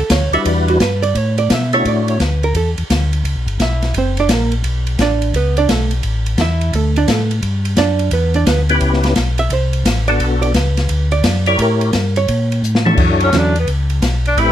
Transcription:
0.00 hollow-body jazz guitar A4
0.10 tonewheel organ D2, hollow-body jazz guitar C#5, kick, snare, hi-hat pedal, ride
0.31 tonewheel organ D2 G3 D4 E4 F#4 B4, hollow-body jazz guitar E5, ride
0.45 tonewheel organ E2, hollow-body jazz guitar D5, kick, ride
0.68 hollow-body jazz guitar F#4, ride
0.80 tonewheel organ G2, hollow-body jazz guitar B4, kick, snare, hi-hat pedal, ride
1.02 hollow-body jazz guitar D5, ride
1.15 tonewheel organ A2, hollow-body jazz guitar C#5, kick, ride
1.38 hollow-body jazz guitar D5, ride
1.50 tonewheel organ B2, hollow-body jazz guitar E5, kick, snare, hi-hat pedal, ride
1.73 tonewheel organ A3 D4 E4 F#4 C#5, hollow-body jazz guitar C#5, ride
1.85 tonewheel organ A2, hollow-body jazz guitar D5, kick, ride
2.08 hollow-body jazz guitar C#5, ride
2.20 tonewheel organ D2, hollow-body jazz guitar B4, kick, snare, hi-hat pedal, ride
2.43 hollow-body jazz guitar A#4, ride
2.54 tonewheel organ E2, hollow-body jazz guitar A4, kick, ride
2.78 tonewheel organ E2, ride
2.90 tonewheel organ D2, kick, snare, hi-hat pedal, ride
3.13 ride
3.24 tonewheel organ C#2, kick, ride
3.36 tonewheel organ B1
3.47 tonewheel organ G1, ride
3.60 tonewheel organ B1, hollow-body jazz guitar E4 E5, kick, snare, hi-hat pedal, ride
3.82 snare, ride
3.94 tonewheel organ F#1, hollow-body jazz guitar C4 C5, kick, ride
4.17 hollow-body jazz guitar D4 D5, ride
4.29 tonewheel organ A#1, kick, snare, hi-hat pedal, ride
4.33 hollow-body jazz guitar A#3 A#4
4.52 ride
4.64 tonewheel organ B1, kick, ride
4.87 ride
4.98 tonewheel organ A1, hollow-body jazz guitar D4 D5, kick, snare, hi-hat pedal, ride
5.22 ride
5.33 tonewheel organ C#2, hollow-body jazz guitar B3 B4, kick, ride
5.57 hollow-body jazz guitar D4 D5, ride
5.68 tonewheel organ B1, hollow-body jazz guitar A3 A4, kick, snare, hi-hat pedal, ride
5.91 ride
6.03 tonewheel organ A1, kick, ride
6.26 ride
6.38 tonewheel organ E2, hollow-body jazz guitar E5, kick, snare, hi-hat pedal, ride
6.42 hollow-body jazz guitar E4
6.61 ride
6.73 tonewheel organ D2, hollow-body jazz guitar A3 A4, kick, ride
6.96 hollow-body jazz guitar D4 D5, ride
7.07 tonewheel organ A2, hollow-body jazz guitar A3 A4, kick, snare, hi-hat pedal, ride
7.31 ride
7.42 tonewheel organ G2, kick, ride
7.65 ride
7.77 tonewheel organ F#2, hollow-body jazz guitar D4 D5, kick, snare, hi-hat pedal, ride
7.99 ride
8.11 tonewheel organ E2, hollow-body jazz guitar B3 B4, kick, ride
8.34 hollow-body jazz guitar D4 D5, ride
8.46 tonewheel organ D2, hollow-body jazz guitar B3 B4, kick, snare, hi-hat pedal, ride
8.69 tonewheel organ B3 C#4 E4 G4 B4, ride
8.81 tonewheel organ C#2, kick, ride
8.93 snare
9.03 snare, ride
9.15 tonewheel organ B1, kick, snare, hi-hat pedal, ride
9.38 hollow-body jazz guitar E5, ride
9.50 tonewheel organ C2, hollow-body jazz guitar C5, kick, ride
9.73 ride
9.85 tonewheel organ A1, kick, snare, hi-hat pedal, ride
10.08 tonewheel organ B3 D4 F#4 A4, hollow-body jazz guitar D5, ride
10.19 tonewheel organ B1, kick, ride
10.42 hollow-body jazz guitar D5, ride
10.54 tonewheel organ C#2, hollow-body jazz guitar B4, kick, snare, hi-hat pedal, ride
10.77 snare, ride
10.89 tonewheel organ D2, kick, ride
11.11 hollow-body jazz guitar D5, ride
11.23 tonewheel organ F#2, kick, snare, hi-hat pedal, ride
11.46 tonewheel organ E4 G4 A#4 C#5, hollow-body jazz guitar D5, ride
11.58 tonewheel organ A2, hollow-body jazz guitar A#4, kick, ride
11.81 ride
11.93 tonewheel organ G2, kick, snare, hi-hat pedal, ride
12.16 hollow-body jazz guitar C#5, ride
12.28 tonewheel organ A#2, kick, ride
12.52 ride
12.62 tonewheel organ A2, hi-hat pedal
12.75 snare
12.85 tonewheel organ D4 E4 F#4 A4 C#5, mid tom
12.97 tonewheel organ F#2, kick, crash
13.20 tenor saxophone C#4, ride
13.32 tonewheel organ E2, hollow-body jazz guitar D3 F#3 C#4 E4, kick, snare, hi-hat pedal, ride
13.38 tenor saxophone D4
13.56 tenor saxophone B3, ride
13.67 tonewheel organ C#2, kick, ride
13.90 ride
14.02 tonewheel organ B1, kick, snare, hi-hat pedal, ride
14.25 tenor saxophone D4, ride
14.37 tonewheel organ A1 A3 C4 E4 G4 B4, tenor saxophone E4, kick, ride

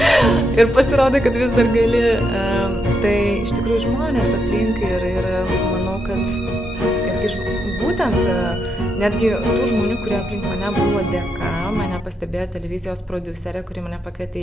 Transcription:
Already playing: sub bass F#1, ambient pad F#3 C#4 F#4 A#4, cymbal swell
0.20 double bass section A#1, sub bass A#1, cello section A#2, trombone section C#3 F3, french horn section A#3 A#4, synth arpeggio sound A#3, ambient pad A#3 F4 A#4 C#5, viola section A#3 F4, violin section A#4 C#5 A#5, taiko, impact
0.55 taiko low
0.87 double bass section A#1, cello section A#2, viola section A#3 F4, synth arpeggio sound C#4, violin section F4 A#4, taiko low
1.19 double bass section A#1, cello section A#2, viola section A#3 F4, synth arpeggio sound C#4, violin section A#4 C#5, taiko low
1.53 double bass section A#1, cello section A#2, trombone section C#3 F3, viola section A#3 F4, synth arpeggio sound A#3, french horn section A#3 A#4, violin section A#4 C#5 F6
1.86 double bass section A#1, cello section A#2, viola section A#3 F4, synth arpeggio sound C#4, violin section A#4 C#5
2.18 double bass section A#1, cello section A#2, viola section A#3 F4, synth arpeggio sound C#4, violin section F4 A#4
2.52 double bass section A#1, cello section A#2, viola section A#3 F4, synth arpeggio sound F4, violin section A#4 C#5
2.85 double bass section A#1, cello section A#2, trombone section C#3 F3, french horn section A#3 A#4, synth arpeggio sound A#3, viola section A#3 F4, violin section A#4 C#5 C#6, taiko
3.19 taiko low
3.51 double bass section A#1, cello section A#2, viola section A#3 F4, synth arpeggio sound C#4, violin section F4 A#4 C6, taiko low
3.84 double bass section A#1, cello section A#2, viola section A#3 F4, synth arpeggio sound C#4, violin section A#4 C#5 A#5, taiko low
4.16 double bass section A#1, cello section A#2, trombone section C#3 F3, viola section A#3 F4, french horn section A#3 A#4, synth arpeggio sound A#3, violin section A#4 C#5
4.50 double bass section A#1, cello section A#2, viola section A#3 F4, synth arpeggio sound C#4, violin section A#4 C#5
4.82 double bass section A#1, cello section A#2, viola section A#3 F4, synth arpeggio sound C#4, violin section F4 A#4
5.15 double bass section A#1, cello section A#2, viola section A#3 F4, synth arpeggio sound F4, violin section A#4 C#5
5.47 sub bass D#1, cello section D#2, double bass section D#2, trombone section D#3 F#3, synth arpeggio sound D#3, french horn section A#3 A#4, viola section A#3 F#4, ambient pad A#3 F#4 A#4 D#5, violin section A#4 D#5 D#6, taiko
5.82 taiko low
6.14 double bass section D#2, cello section D#2, synth arpeggio sound F#3, viola section A#3 F#4, violin section F#4 A#4, taiko low
6.47 cello section D#2, double bass section D#2, synth arpeggio sound F#3, viola section A#3 F#4, violin section A#4 D#5, taiko low
6.80 cello section D#2, double bass section D#2, synth arpeggio sound D#3, trombone section D#3 F#3, viola section A#3 F#4, french horn section A#3 A#4, violin section A#4 D#5 A#6
7.14 cello section D#2, double bass section D#2, synth arpeggio sound F#3, viola section A#3 F#4, violin section A#4 D#5
7.46 double bass section D#2, cello section D#2, synth arpeggio sound F#3, viola section A#3 F#4, violin section F#4 A#4
7.79 double bass section D#2, cello section D#2, synth arpeggio sound A#3, viola section A#3 F#4, violin section A#4 D#5
8.12 double bass section D#2, cello section D#2, trombone section D#3 F#3, synth arpeggio sound D#3, french horn section A#3 A#4, viola section A#3 F#4, violin section A#4 D#5 F#6, taiko
8.46 taiko low
8.78 cello section D#2, double bass section D#2, synth arpeggio sound F#3, viola section A#3 F#4, violin section F#4 A#4 F6, taiko low
9.11 cello section D#2, double bass section D#2, synth arpeggio sound F#3, viola section A#3 F#4, violin section A#4 D#5 D#6, taiko low
9.43 cello section D#2, double bass section D#2, synth arpeggio sound D#3, trombone section D#3 F#3, viola section A#3 F#4, french horn section A#3 A#4, violin section A#4 D#5
9.77 cello section D#2, double bass section D#2, synth arpeggio sound F#3, viola section A#3 F#4, violin section A#4 D#5
10.09 cello section D#2, double bass section D#2, synth arpeggio sound F#3, viola section A#3 F#4, violin section F#4 A#4
10.43 cello section D#2, double bass section D#2, synth arpeggio sound A#3, viola section A#3 F#4, violin section A#4 D#5 D#6
10.75 sub bass F1, double bass section F1, cello section F2, synth arpeggio sound C#3, trombone section F3 G#3, french horn section C#4 G#4, viola section C#4 F4, ambient pad C#4 F4 G#4 F5, violin section G#4 G#5 C#6, taiko
11.09 taiko low
11.41 double bass section F1, cello section F2, synth arpeggio sound F3, viola section C#4 F4, violin section F4 F5, taiko low
11.74 double bass section F1, cello section F2, synth arpeggio sound F3, viola section C#4 F4, violin section G#4 G#5, taiko low

